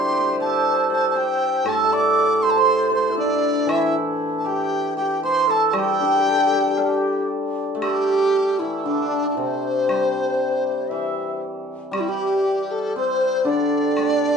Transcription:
Already playing: hammered dulcimer D3 G3 C4 D4 E4, xiao C5, dizi C6
0.05 hammered dulcimer G4
0.12 hammered dulcimer G4
0.19 hammered dulcimer G4
0.27 hammered dulcimer G4
0.32 hammered dulcimer C5
0.40 hammered dulcimer A4, dizi A5
0.90 hammered dulcimer A4, dizi A5
1.10 dizi A5
1.16 hammered dulcimer G4, dizi G5
1.65 hammered dulcimer A2 A4, xiao A4, high woodblock
1.69 dizi A5
1.84 hammered dulcimer E5
1.92 xiao D5, hammered dulcimer D5, dizi D6
2.43 hammered dulcimer C5, dizi C6
2.50 dizi A5
2.55 xiao C5, hammered dulcimer C5, dizi C6
2.92 hammered dulcimer C5, xiao C5, dizi C6
3.10 hammered dulcimer E4
3.17 hammered dulcimer D4, xiao D4, dizi D5
3.67 hammered dulcimer E3 E4, xiao E4, dizi E5, high woodblock
4.38 dizi A5
4.45 hammered dulcimer G4, xiao G4, dizi G5
4.97 hammered dulcimer G4, xiao G4, dizi G5
5.23 xiao C5, hammered dulcimer C5, dizi C6
5.47 xiao A4, hammered dulcimer A4, dizi A5
5.69 hammered dulcimer G3, dizi A5
5.73 xiao G4, hammered dulcimer G4, dizi G5, high woodblock
5.83 xiao A4
5.92 xiao G4
6.00 hammered dulcimer D4, xiao A4
6.05 xiao G4
6.16 xiao A4
6.21 xiao G4
6.27 hammered dulcimer G4, xiao A4
6.39 xiao G4
6.47 xiao A4
6.52 xiao G4, hammered dulcimer A4
6.63 xiao A4
6.71 xiao G4
6.77 xiao A4, hammered dulcimer D5, low woodblock
6.85 xiao G4
7.74 hammered dulcimer A3, xiao A4
7.82 hammered dulcimer G3, dizi G4, xiao G4, high woodblock
8.54 xiao G4
8.59 hammered dulcimer E3, xiao E4, dizi E4
8.84 hammered dulcimer D3, xiao D4, dizi D4
9.30 dizi D4
9.36 hammered dulcimer C3, xiao C5, dizi C5
9.88 hammered dulcimer G3, high woodblock
10.89 hammered dulcimer E3, xiao E5
11.91 hammered dulcimer G3, xiao G4, high woodblock
11.95 dizi G4
12.00 dizi E4
12.07 hammered dulcimer G3, xiao G4, dizi G4
12.71 dizi A4
12.96 hammered dulcimer C4, xiao C5, dizi C5
13.44 hammered dulcimer D3 D4, xiao D4
13.49 dizi D5
13.97 hammered dulcimer A3, high woodblock

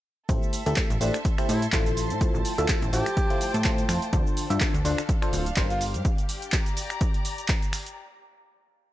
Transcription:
0.29 analog synth bass A1, fm electric piano A3 E4 G4 A4 C5, string section A4, kick, closed hi-hat, shaker
0.38 string section E5
0.43 shaker
0.53 open hi-hat, shaker
0.66 analog synth bass D2, fm electric piano A3 E4 G4 A4 E5, closed hi-hat, shaker
0.76 kick, clap, closed hi-hat, shaker
0.90 analog synth bass A1, closed hi-hat, shaker
0.97 fm electric piano A3 E4, string section A5 C6
1.01 analog synth bass A1, tenor saxophone D4, fm electric piano G4 A4 C5, open hi-hat, shaker
1.14 finger snap, closed hi-hat, shaker
1.25 kick, closed hi-hat, shaker
1.38 fm electric piano A3 E4 G4 A4 C5, finger snap, closed hi-hat
1.49 analog synth bass A2, tenor saxophone E4, open hi-hat, shaker
1.62 closed hi-hat, shaker
1.72 analog synth bass A1, fm electric piano A3 E4 F4 A4 C5, kick, clap, closed hi-hat, shaker
1.86 closed hi-hat, shaker
1.97 string section F3, open hi-hat, shaker
2.10 analog synth bass A2, closed hi-hat, shaker
2.21 fm electric piano A3 E4 F4 A4 C5, kick, closed hi-hat, shaker
2.28 string section C5
2.34 analog synth bass A1, shaker
2.42 string section G5, open hi-hat, shaker
2.58 analog synth bass D2, fm electric piano A3 E4 F4 A4 E5, closed hi-hat, shaker
2.68 kick, clap, closed hi-hat, shaker
2.82 analog synth bass A1, closed hi-hat, shaker
2.93 analog synth bass A1, fm electric piano A3 E4 F4 A4 C5, tenor saxophone G4, open hi-hat, shaker
3.06 finger snap, closed hi-hat, shaker
3.17 kick, closed hi-hat, shaker
3.30 fm electric piano A3 E4 F4 A4 C5, closed hi-hat
3.41 open hi-hat, shaker
3.54 analog synth bass A2, closed hi-hat, shaker
3.64 fm electric piano A3 E4 F4 A4 C5, kick, clap, closed hi-hat, shaker
3.78 closed hi-hat, shaker
3.89 analog synth bass F2, finger snap, open hi-hat, shaker
4.02 closed hi-hat, shaker
4.13 analog synth bass D2, fm electric piano D3 D4 F4 A4 C5, string section D4, kick, closed hi-hat, shaker
4.27 string section A4, shaker
4.37 open hi-hat, shaker
4.50 analog synth bass G2, fm electric piano D3 D4 F4 A4 E5, closed hi-hat, shaker
4.60 kick, clap, closed hi-hat, shaker
4.74 analog synth bass D2, closed hi-hat, shaker
4.85 analog synth bass D2, fm electric piano D3 D4 F4 A4 C5, tenor saxophone D4, open hi-hat, shaker
4.89 string section F5
4.98 finger snap, closed hi-hat, shaker
5.09 kick, closed hi-hat, shaker
5.22 fm electric piano D3 D4 F4 A4 C5, finger snap, closed hi-hat
5.33 analog synth bass D1, open hi-hat, shaker
5.46 closed hi-hat, shaker
5.56 analog synth bass G1, fm electric piano G3 D4 G4 A#4 C5, kick, clap, closed hi-hat, shaker
5.70 tenor saxophone F4, closed hi-hat, shaker
5.81 string section G4, open hi-hat, shaker
5.94 analog synth bass G2, closed hi-hat, shaker
6.05 kick, closed hi-hat, shaker
6.18 closed hi-hat, shaker
6.29 open hi-hat, shaker
6.40 string section D5, closed hi-hat, shaker
6.52 kick, clap, closed hi-hat, shaker
6.57 string section A#5
6.66 closed hi-hat, shaker
6.77 open hi-hat, shaker
6.90 finger snap, closed hi-hat, shaker
7.01 kick, closed hi-hat, shaker
7.14 closed hi-hat
7.25 open hi-hat, shaker
7.38 closed hi-hat, shaker
7.48 kick, clap, closed hi-hat, shaker
7.62 closed hi-hat, shaker
7.73 finger snap, open hi-hat, shaker
7.86 closed hi-hat, shaker

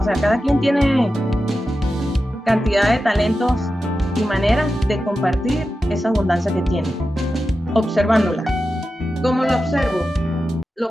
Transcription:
Already playing: tine electric piano F#3 B3 E4 A4, analog synth pad A4 F#5 B5 D6
0.15 fretless electric bass D2, clean electric guitar D4, snare, closed hi-hat
0.34 muted fretless electric bass stroke
0.48 fretless electric bass A2, tine electric piano F#3 B3 E4 B4, clean electric guitar F#4, kick, closed hi-hat
0.81 fretless electric bass A2, clean electric guitar E4, kick, closed hi-hat
1.14 tine electric piano F#3 B3 E4 A4 D5, clean electric guitar C#4, closed hi-hat
1.33 kick
1.48 tine electric piano E5, snare, closed hi-hat
1.66 fretless electric bass C#2, clean electric guitar D4, tine electric piano F#5, snare
1.82 tine electric piano F#3 B3 E4 B4 A5, kick, open hi-hat
2.00 clean electric guitar C#4, snare
2.15 fretless electric bass C2, analog synth pad G5 A5, kick, closed hi-hat
2.33 clean electric guitar A#3
2.49 fretless electric bass C3, tine electric piano G3 C4 F4 A4, closed hi-hat
2.66 kick
2.82 fretless electric bass A#1, clean electric guitar D4, snare, closed hi-hat
3.00 muted fretless electric bass stroke
3.15 fretless electric bass E2, tine electric piano G3 C4 F4 A4, clean electric guitar F4, kick, open hi-hat
3.48 fretless electric bass F2, clean electric guitar E4, kick, closed hi-hat
3.81 tine electric piano G3 C4 F4 A4, clean electric guitar D4, closed hi-hat
4.00 kick, snare
4.15 snare, closed hi-hat
4.33 fretless electric bass A#1, clean electric guitar E4, snare
4.48 tine electric piano G3 C4 F4 G4, kick, open hi-hat
4.66 clean electric guitar D4, snare
4.82 fretless electric bass C2, kick, closed hi-hat
4.99 clean electric guitar A#3
5.16 fretless electric bass C3, tine electric piano G3 C4 F4 G4, closed hi-hat
5.33 kick
5.48 fretless electric bass A#1, clean electric guitar D4, snare, closed hi-hat
5.67 muted fretless electric bass stroke
5.82 fretless electric bass E2, tine electric piano G3 C4 F4 A4, clean electric guitar F4, kick, closed hi-hat
6.15 fretless electric bass F2, clean electric guitar E4, kick, closed hi-hat
6.34 snare
6.48 tine electric piano G3 C4 F4 A4, clean electric guitar D4, closed hi-hat
6.66 kick
6.83 snare
7.00 fretless electric bass D2, clean electric guitar E4
7.16 tine electric piano G3 C4 F4 C5, snare
7.34 clean electric guitar D4, snare
7.49 fretless electric bass E2, kick, closed hi-hat
7.67 tine electric piano E3 A3 D4 G4, clean electric guitar B3
7.82 tine electric piano E3 A3 D4 G4, closed hi-hat
7.99 fretless electric bass E2
8.15 clean electric guitar D4, grand piano D5, snare, closed hi-hat
8.46 fretless electric bass E2, clean electric guitar F#4, grand piano F#5, kick, open hi-hat
8.83 clean electric guitar E4, closed hi-hat
9.00 fretless electric bass E2, tine electric piano E3 A3 D4 G4
9.16 clean electric guitar C#4, closed hi-hat
9.43 grand piano E5
9.49 fretless electric bass E2, snare, closed hi-hat
9.67 clean electric guitar D4
9.77 grand piano D5
9.83 kick, open hi-hat
10.00 fretless electric bass E2, clean electric guitar C#4
10.15 fretless electric bass E2, tine electric piano E3 A3 D4 G4, kick, closed hi-hat
10.33 clean electric guitar B3
10.49 closed hi-hat

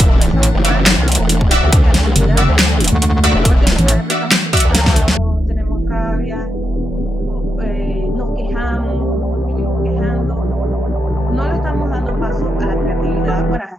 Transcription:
Already playing: wobble bass E1, ambient pad E3 A3 D4 F#5, synth stab F#4 D5 E5
0.21 closed hi-hat
0.33 wobble bass A1
0.43 closed hi-hat
0.55 wobble bass F#1
0.65 synth stab F#4 D5 E5, closed hi-hat
0.86 snare, clap, closed hi-hat
0.98 wobble bass C2
1.08 closed hi-hat
1.12 closed hi-hat
1.15 closed hi-hat
1.19 wobble bass E1
1.29 closed hi-hat
1.41 kick
1.51 synth stab F#4 D5 E5, closed hi-hat
1.63 wobble bass D2
1.73 wobble bass D2, kick, closed hi-hat
1.94 snare, closed hi-hat
2.16 wobble bass F#1, closed hi-hat
2.37 synth stab F#4 D5 E5, closed hi-hat
2.49 wobble bass D2
2.59 snare, clap, closed hi-hat
2.80 closed hi-hat
2.84 closed hi-hat
2.88 closed hi-hat
2.92 wobble bass D2
3.02 closed hi-hat
3.24 synth stab F#4 D5 E5, closed hi-hat
3.35 wobble bass E1
3.45 kick, closed hi-hat
3.67 snare, closed hi-hat
3.78 wobble bass A1, closed hi-hat
3.88 closed hi-hat
4.10 synth stab F#4 D5 E5, closed hi-hat
4.32 snare, clap, closed hi-hat
4.53 synth stab F#4 D5 E5, kick, closed hi-hat
4.57 closed hi-hat
4.60 closed hi-hat
4.65 wobble bass D2
4.75 snare, closed hi-hat
4.86 kick, snare
4.96 closed hi-hat
5.08 snare
5.18 wobble bass E1, ambient pad E3 G3 B3 G4, analog synth pad E4, sub drop
5.54 analog synth pad F#5
5.65 analog synth pad B4
6.90 wobble bass D1, ambient pad D3, analog synth pad G4
7.24 analog synth pad D5
7.33 analog synth pad A5
8.63 wobble bass C2, ambient pad E3 C4, analog synth pad C4
10.36 wobble bass B1, ambient pad D3 B3
10.77 analog synth pad A5
12.08 wobble bass E1, ambient pad E3 G4, analog synth pad E4, synth pluck B4
12.20 synth pluck E4
12.30 synth pluck B4
12.36 analog synth pad B4
12.42 synth pluck E4
12.52 synth pluck E4
12.59 analog synth pad F#5
12.63 synth pluck B4
12.73 synth pluck E4
12.85 synth pluck E4
13.07 synth pluck E4
13.16 synth pluck E4
13.28 synth pluck A4
13.38 synth pluck E4
13.50 synth pluck E4

